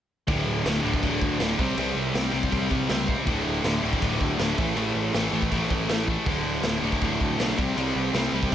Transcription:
0.28 picked electric bass D1, overdriven electric guitar D2 A2 D3, kick, crash
0.46 picked electric bass D1
0.65 picked electric bass D1, overdriven electric guitar D2 A2 D3, snare, crash
0.84 picked electric bass D1, overdriven electric guitar D2 A2 D3
0.94 kick
1.02 picked electric bass D1, overdriven electric guitar D2 A2 D3, kick, crash
1.21 picked electric bass D2, kick
1.40 picked electric bass D1, overdriven electric guitar D2 A2 D3, snare, crash
1.59 picked electric bass C2, overdriven electric guitar C3 G3 C4, kick
1.77 picked electric bass C2, overdriven electric guitar C3 G3 C4, crash
1.96 picked electric bass C2
2.14 picked electric bass C2, overdriven electric guitar C3 G3 C4, snare, crash
2.32 picked electric bass C2, overdriven electric guitar C3 G3 C4
2.43 kick
2.51 picked electric bass C2, overdriven electric guitar C3 G3 C4, kick, crash
2.69 picked electric bass C2, distorted electric guitar G3 C4, kick
2.74 distorted electric guitar C3
2.89 picked electric bass C#2, overdriven electric guitar C3 G3 C4, snare, crash
3.08 overdriven electric guitar C3 G3 C4, kick
3.26 picked electric bass D1, overdriven electric guitar D2 A2 D3, kick, crash
3.46 picked electric bass D1
3.63 picked electric bass D1, overdriven electric guitar D2 A2 D3, snare, crash
3.82 picked electric bass D1, overdriven electric guitar D2 A2 D3
3.93 kick
4.02 picked electric bass D1, overdriven electric guitar D2 A2 D3, kick, crash
4.20 picked electric bass D2, kick
4.39 picked electric bass D1, overdriven electric guitar D2 A2 D3, snare, crash
4.58 picked electric bass A1, overdriven electric guitar A2 E3 A3, kick
4.76 picked electric bass A1, overdriven electric guitar A2 E3 A3, crash
4.95 picked electric bass A1
5.13 picked electric bass A1, overdriven electric guitar A2 E3 A3, snare, crash
5.32 picked electric bass A1, overdriven electric guitar A2 E3 A3
5.42 kick
5.51 picked electric bass A1, overdriven electric guitar A2 E3 A3, kick, crash
5.69 picked electric bass A1, distorted electric guitar A2 E3 A3, kick
5.88 picked electric bass A1, overdriven electric guitar A2 E3 A3, snare, crash
6.08 overdriven electric guitar A2 E3 A3, kick
6.26 picked electric bass D1, overdriven electric guitar D2 A2 D3, kick, crash
6.44 picked electric bass D1
6.63 picked electric bass D1, overdriven electric guitar D2 A2 D3, snare, crash
6.82 picked electric bass D1, overdriven electric guitar D2 A2 D3
6.92 kick
7.01 picked electric bass D1, overdriven electric guitar D2 A2 D3, kick, crash
7.21 picked electric bass D2, kick
7.38 picked electric bass B1, overdriven electric guitar D2 A2 D3, snare, crash
7.58 picked electric bass C2, overdriven electric guitar C3 G3 C4, kick
7.77 picked electric bass C2, overdriven electric guitar C3 G3 C4, crash
7.96 picked electric bass C2
8.13 picked electric bass C2, overdriven electric guitar C3 G3 C4, snare, crash
8.33 picked electric bass C2, overdriven electric guitar C3 G3 C4
8.43 kick

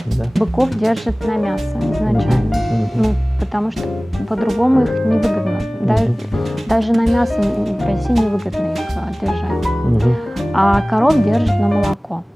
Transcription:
0.11 kick, hi-hat pedal
0.24 mid tom
0.36 mid tom
0.48 kick
0.60 snare
0.72 floor tom
0.84 snare, hi-hat pedal
0.96 snare
1.09 kick
1.21 upright bass D#2, upright piano A#3 A#4, brush sweep, kick, snare
1.36 upright piano C#5
1.43 upright piano D4 D5
1.57 upright bass C2, kick, snare, hi-hat pedal
1.79 upright piano D#3 G3 D4 F4, snare
1.92 upright bass A#1, upright piano D#4 D#5, brush sweep, kick, snare
2.15 upright piano D#3 G3 D4 G4 F5
2.19 upright piano F4
2.28 upright bass G#1, upright piano G5, kick, snare, hi-hat pedal
2.33 upright piano G4
2.52 upright piano F5, kick, ride
2.56 upright piano F4
2.66 upright bass A#1, brush sweep
3.03 upright bass C2, kick, snare, hi-hat pedal
3.39 upright bass D#2, brush sweep, kick, snare
3.76 upright bass F2, upright piano C#3 G3 C4 F4, kick, snare, hi-hat pedal
4.13 upright bass G#2, upright piano G3 G4, brush sweep, kick, snare
4.36 upright piano A#3 A#4, muted upright bass stroke
4.49 upright bass F2, kick, snare, hi-hat pedal
4.73 upright piano D#3 A#3 C4 G4 G#4 A#4
4.86 upright bass G2, upright piano C4 C5, brush sweep, kick, snare
5.11 upright piano D4 D5
5.22 upright bass G#2, upright piano D#4 D#5, kick, snare, hi-hat pedal
5.37 upright piano C#5
5.46 upright piano D4 D5
5.59 upright bass A#2, brush sweep, kick, snare
5.96 upright bass G#2, kick, snare, hi-hat pedal
6.19 snare
6.32 upright bass F2, upright piano D3 A#3 C4 G#4
6.45 snare
6.57 snare
6.68 upright bass D2, hi-hat pedal, high tom
6.82 high tom
6.94 high tom
7.06 upright bass D#2, upright piano C4 C5, brush sweep, kick, snare, crash
7.29 upright piano D#4 D#5, kick
7.42 upright bass A#1, snare, hi-hat pedal
7.65 snare
7.78 upright bass C2, upright piano D#3 A#3 C4 F4 G4 F5, brush sweep, kick, snare
8.05 upright piano G4 G5
8.15 upright bass G2, upright piano G#4 G#5, kick, snare, hi-hat pedal
8.39 snare
8.52 upright bass F2, upright piano D#4 D#5, brush sweep, kick, snare
8.75 upright piano G4 G5, snare, ride
8.89 upright bass D2, hi-hat pedal
9.12 snare
9.25 upright bass E2, upright piano G#4 G#5, brush sweep, kick, snare
9.49 upright piano E3 G#3 D4 F#4 A#4 A#5
9.62 upright bass C#2, upright piano B4 B5, kick, snare, hi-hat pedal
9.99 upright bass D#2, upright piano A#3 A#4, brush sweep, kick, snare
10.26 upright piano C4 C5
10.36 upright bass F2, upright piano D#3 G3 D4 F4 D5, kick, snare, hi-hat pedal
10.62 upright piano F4 F5
10.73 upright bass A#2, brush sweep, kick, snare
10.77 upright piano G4 G5
11.00 upright piano D4 D5
11.09 upright bass G#2, upright piano D#3 G3 D4 G4, kick, snare, hi-hat pedal
11.13 upright piano D5
11.33 upright piano D#4 D#5, snare
11.46 upright bass G2, upright piano F4 F5, brush sweep, kick, snare
11.71 upright piano D4 D5
11.82 upright bass F2, upright piano D#3 G3 D4 F4, kick, snare, hi-hat pedal

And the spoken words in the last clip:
Да. Быков держат на мясо изначально. Мгм, мгм. Ну, потому что по-другому их невыгодно. Даже, Мгм. даже на мясо в России невыгодно их а, держать. Мгм. А коров держат на молоко.